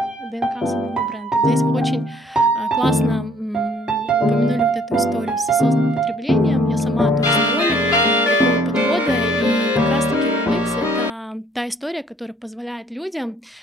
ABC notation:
X:1
M:4/4
L:1/8
Q:"Swing" 1/4=173
K:Fdor
V:1 name="Saxophone section"
z8 | z8 | z8 | z8 |
z8 | [K:Bb] z [D_ABf]2 [CFAe] [B,FAd] [DABf]2 [B,FAd]- | [B,F_Ad] z [_A,DFc] [A,DFB] [B,FAd]2 [B,FAc]2 | [B,EG_d]2 [G,_DEB]2 [B,EGd]2 [DGBe]2 |]
V:2 name="Upright piano"
g z g3 =b2 _b- | b z [_g=g]3 b2 =a- | =a z3 f2 a f- | f2 f z f2 a f- |
f2 f z4 z | [K:Bb] z8 | z8 | z8 |]
V:3 name="Upright piano" clef=bass
z3 [G,,F,=B,] z4 | [C,E,B,]3 z4 z | [F,,E,=A,] z6 z | [B,,D,A,] z3 [G,,F,=B,] z3 |
[C,E,B,] z3 [F,,E,=A,]4 | [K:Bb] [B,,,D,]2 [_A,B,D] z F,,,2 [A,B,D] z | [F,,,F,,]2 [_A,B,D] z F,,,2 [A,B,D] z | [E,,G,]2 [G,_DE] z B,,,2 [G,DE] z |]